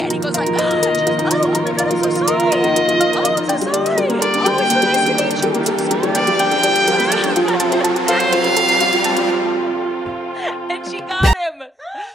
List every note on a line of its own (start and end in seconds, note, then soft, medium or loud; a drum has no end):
0.00 3.50 D#3 medium
0.00 0.10 F3 medium
0.00 7.36 A#3 medium
0.00 0.34 D#4 medium
0.00 0.58 F4 medium
0.00 0.53 G4 medium
0.00 3.50 A#4 medium
0.00 riser medium
0.10 0.22 F3 medium
0.10 0.16 A#5 medium
0.10 closed hi-hat soft
0.16 4.97 F4 medium
0.22 closed hi-hat soft
0.34 0.46 D#4 medium
0.34 0.60 A#4 medium
0.34 0.40 F5 medium
0.34 closed hi-hat medium
0.46 0.54 F3 medium
0.46 closed hi-hat soft
0.58 0.70 F4 medium
0.58 0.64 D#5 medium
0.58 1.55 D#5 loud
0.58 closed hi-hat soft
0.70 0.82 F3 medium
0.70 closed hi-hat soft
0.82 0.91 A#4 medium
0.82 0.90 A#4 medium
0.82 closed hi-hat medium
0.95 closed hi-hat soft
1.06 1.14 F3 medium
1.06 1.13 F4 medium
1.06 closed hi-hat soft
1.18 1.30 D#4 medium
1.18 closed hi-hat soft
1.31 1.43 F3 medium
1.31 1.40 A#5 medium
1.31 closed hi-hat medium
1.42 1.54 F4 medium
1.42 closed hi-hat soft
1.54 1.67 F3 medium
1.54 1.61 A#5 medium
1.54 closed hi-hat soft
1.67 closed hi-hat soft
1.79 1.91 D#4 medium
1.79 1.85 F5 medium
1.79 closed hi-hat medium
1.91 1.98 F3 medium
1.91 closed hi-hat soft
2.03 2.15 F4 medium
2.03 2.10 D#5 medium
2.03 closed hi-hat soft
2.15 2.27 F3 medium
2.15 closed hi-hat soft
2.27 2.35 A#4 medium
2.27 2.36 A#4 medium
2.27 2.54 A#4 medium
2.27 closed hi-hat medium
2.40 closed hi-hat soft
2.52 2.59 F3 medium
2.52 2.58 F4 medium
2.52 3.49 D#5 loud
2.52 closed hi-hat soft
2.64 2.76 D#4 medium
2.64 closed hi-hat soft
2.76 2.88 F4 medium
2.76 2.82 A#4 medium
2.76 closed hi-hat medium
2.88 2.99 F3 medium
2.88 2.97 F4 medium
2.88 closed hi-hat soft
3.00 3.12 F3 medium
3.00 3.09 F5 loud
3.00 closed hi-hat soft
3.12 3.24 A#4 medium
3.12 closed hi-hat soft
3.24 3.37 F3 medium
3.24 3.28 F5 medium
3.24 closed hi-hat medium
3.37 3.49 D#4 medium
3.37 closed hi-hat soft
3.49 7.37 D3 medium
3.49 3.61 D4 medium
3.49 3.55 G5 medium
3.49 closed hi-hat soft
3.61 3.73 G3 medium
3.61 closed hi-hat soft
3.73 3.80 G4 medium
3.73 3.79 D5 medium
3.73 closed hi-hat medium
3.86 closed hi-hat soft
3.97 4.05 G3 medium
3.97 4.03 A#4 medium
3.97 closed hi-hat soft
4.09 4.21 A#3 medium
4.09 closed hi-hat soft
4.21 4.30 A4 medium
4.21 4.47 D5 medium
4.21 closed hi-hat medium
4.31 4.45 D4 medium
4.31 8.31 G4 medium
4.31 closed hi-hat soft
4.46 4.57 G3 medium
4.46 4.51 G4 medium
4.46 5.43 G5 loud
4.46 closed hi-hat soft
4.58 4.70 G3 medium
4.58 closed hi-hat soft
4.63 11.24 A4 medium
4.70 4.82 A#3 medium
4.70 4.78 G5 medium
4.70 closed hi-hat medium
4.82 4.89 G3 medium
4.82 closed hi-hat soft
4.94 5.06 D4 medium
4.94 5.00 G5 medium
4.94 closed hi-hat soft
5.06 5.18 G3 medium
5.06 closed hi-hat soft
5.18 5.26 G4 medium
5.18 5.24 D5 medium
5.18 closed hi-hat medium
5.31 closed hi-hat soft
5.42 5.50 G3 medium
5.42 5.49 A#4 medium
5.42 closed hi-hat soft
5.54 5.66 A#3 loud
5.54 closed hi-hat soft
5.66 5.75 A4 medium
5.66 closed hi-hat medium
5.79 5.91 D4 medium
5.79 closed hi-hat soft
5.91 6.02 G3 medium
5.91 5.97 G4 medium
5.91 closed hi-hat soft
6.03 6.15 G3 medium
6.03 closed hi-hat soft
6.15 6.27 A#3 medium
6.15 6.41 D5 medium
6.15 6.24 G5 medium
6.15 closed hi-hat medium
6.27 6.35 G3 loud
6.27 closed hi-hat soft
6.39 6.51 D4 medium
6.39 6.45 G5 medium
6.39 7.37 G5 loud
6.39 closed hi-hat soft
6.51 6.63 G3 medium
6.51 closed hi-hat soft
6.63 6.71 G4 medium
6.63 6.69 D5 medium
6.63 closed hi-hat medium
6.76 closed hi-hat soft
6.88 6.95 G3 medium
6.88 6.93 A#4 medium
6.88 closed hi-hat soft
7.00 7.11 A#3 medium
7.00 closed hi-hat soft
7.12 7.20 A4 medium
7.12 closed hi-hat medium
7.24 7.36 D4 medium
7.24 closed hi-hat soft
7.36 11.24 C3 medium
7.36 7.47 F3 loud
7.36 7.42 F4 medium
7.36 closed hi-hat soft
7.48 7.60 F3 medium
7.48 closed hi-hat soft
7.60 7.72 C4 medium
7.60 7.69 A5 medium
7.60 closed hi-hat medium
7.65 11.33 F4 medium
7.72 7.80 F3 loud
7.72 closed hi-hat soft
7.84 7.96 F4 medium
7.84 7.90 A5 medium
7.84 closed hi-hat soft
7.96 8.08 F3 medium
7.96 closed hi-hat soft
8.08 8.16 A4 medium
8.08 8.34 C5 medium
8.08 8.14 F5 medium
8.08 closed hi-hat medium
8.20 closed hi-hat soft
8.33 8.40 F3 medium
8.33 8.38 C5 medium
8.33 9.30 F5 loud
8.33 closed hi-hat soft
8.44 8.56 C4 loud
8.44 closed hi-hat soft
8.57 8.65 A4 medium
8.57 closed hi-hat medium
8.69 8.81 F4 medium
8.69 closed hi-hat soft
8.80 8.91 F3 loud
8.80 8.87 F4 medium
8.80 closed hi-hat soft
8.93 9.05 F3 medium
8.93 closed hi-hat soft
9.04 9.17 C4 medium
9.04 9.14 A5 medium
9.04 closed hi-hat medium
9.17 9.24 F3 loud
9.17 closed hi-hat soft
10.86 high tom medium
10.99 mid tom medium
11.11 mid tom medium
11.23 11.33 D3 medium
11.23 11.33 G3 medium
11.23 11.29 G5 medium
11.23 11.33 A#5 loud
11.23 kick loud
11.23 closed hi-hat soft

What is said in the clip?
And he goes like, and she goes, Oh, oh my God, I'm so sorry. Oh, I'm so sorry. Oh, it's so nice to meet you. I'm so sorry. That's terrible. Oh and she got him.